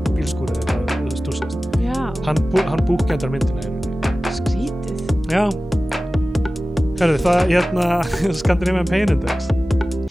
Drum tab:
HH |x-----x-----x-x-x-x-----x-----x-----x-----x--x--|x-----x-----x-----x-----x-----------x-----x-----|x-----x-----x-----x-----x-----x-----x-----x--x--|x-----x-----x-----x-----x-----------x-----x-----|
CP |------------------x-----x-----------------------|------------------------x-----------------------|------------------x-----x-----------------------|------------------------x-----------------------|
SD |---------------------------------------r--------|---------------------------------------r--------|------------------------------------------------|---------------------------------------r--------|
BD |o-----------------o-----------------------------|o-----------------o-----------o-----o-----------|o-----------------o-----------o-----------------|o-----------------o-----------o-----o-----------|

HH |x-----x-----x-x-x-x-----x-----x-----x-----x--x--|x-----x-----x-----x-----x-----------x-----x-----|
CP |------------------x-----x-----------------------|------------------------x-----------------------|
SD |---------------------------------------r--------|---------------------------------------r--------|
BD |o-----------------o-----------------------------|o-----------------o-----------o-----o-----------|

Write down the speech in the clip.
bílskúri eða eitthvað stúsast já, hann, bú, hann búkjandar myndina í rauninni. Skrítið. Já. Herðu, það, hérna, Scandinavian Pain Index.